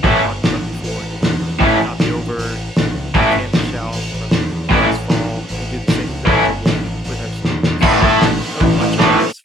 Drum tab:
CC |--------|--------|--------|--------|
HH |o-o-o-o-|o-o-o-o-|o-o-o-o-|o-o-o-o-|
SD |--o---o-|--o---o-|--o---o-|--o---o-|
BD |o-------|o-------|o-------|o-------|

CC |--------|x-------|
HH |o-o-o---|-ooooooo|
SD |--o---oo|--o---o-|
BD |o-------|oo--o---|